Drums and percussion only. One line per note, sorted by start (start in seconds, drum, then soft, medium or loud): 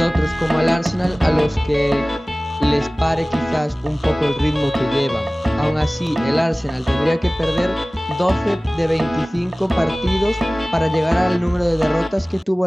0.15 bombo low medium
0.15 bombo rim medium
0.15 low conga medium
0.15 long guiro medium
0.50 bombo rim loud
0.50 high conga medium
0.50 short guiro medium
0.68 bombo rim medium
0.68 high conga medium
0.68 short guiro medium
0.86 bombo rim medium
0.86 low conga medium
0.86 long guiro medium
1.04 low conga medium
1.21 bombo low medium
1.21 bombo rim medium
1.21 low conga medium
1.21 short guiro medium
1.38 bombo rim medium
1.38 low conga medium
1.38 short guiro medium
1.56 bombo low medium
1.56 high conga soft
1.56 long guiro medium
1.91 bombo rim medium
1.91 high conga medium
1.91 short guiro medium
2.10 short guiro medium
2.27 high conga soft
2.27 long guiro medium
2.62 bombo low medium
2.62 bombo rim medium
2.62 high conga medium
2.62 short guiro medium
2.80 short guiro medium
2.98 bombo low medium
2.98 high conga soft
2.98 long guiro medium
3.33 bombo rim medium
3.33 high conga medium
3.33 short guiro medium
3.51 short guiro medium
3.68 high conga soft
3.68 long guiro medium
3.86 bombo rim medium
4.04 bombo low medium
4.04 bombo rim medium
4.04 high conga medium
4.04 short guiro medium
4.22 short guiro medium
4.39 bombo low medium
4.39 high conga soft
4.39 long guiro medium
4.74 bombo rim medium
4.74 high conga medium
4.74 short guiro medium
4.93 short guiro medium
5.10 high conga soft
5.10 long guiro medium
5.27 bombo rim medium
5.45 bombo low medium
5.45 bombo rim medium
5.45 high conga medium
5.45 short guiro medium
5.64 short guiro medium
5.81 bombo low medium
5.81 high conga soft
5.81 long guiro medium
6.16 bombo rim medium
6.16 high conga medium
6.16 short guiro medium
6.34 short guiro medium
6.52 high conga soft
6.52 long guiro medium
6.69 bombo rim medium
6.87 bombo low medium
6.87 bombo rim medium
6.87 high conga medium
6.87 short guiro medium
7.05 short guiro medium
7.23 bombo low medium
7.23 high conga soft
7.23 long guiro medium
7.58 bombo rim medium
7.58 high conga medium
7.58 short guiro medium
7.76 short guiro medium
7.93 high conga soft
7.93 long guiro medium
8.11 bombo rim medium
8.29 bombo low medium
8.29 bombo rim medium
8.29 high conga medium
8.29 short guiro medium
8.47 short guiro medium
8.64 bombo low medium
8.64 high conga soft
8.64 long guiro medium
9.00 bombo rim medium
9.00 high conga medium
9.00 short guiro medium
9.19 short guiro medium
9.35 high conga soft
9.35 long guiro medium
9.53 bombo rim medium
9.70 bombo low medium
9.70 bombo rim medium
9.70 high conga medium
9.70 short guiro medium
9.89 short guiro medium
10.05 bombo low medium
10.05 high conga soft
10.05 long guiro medium
10.41 bombo rim medium
10.41 high conga medium
10.41 short guiro medium
10.58 short guiro medium
10.76 high conga soft
10.76 long guiro medium
10.94 bombo rim medium
11.11 bombo low medium
11.11 bombo rim medium
11.11 high conga medium
11.11 short guiro medium
11.30 short guiro medium
11.47 bombo low medium
11.47 high conga soft
11.47 long guiro medium
11.82 bombo rim medium
11.82 high conga medium
11.82 short guiro medium
12.01 short guiro medium
12.18 high conga soft
12.18 long guiro medium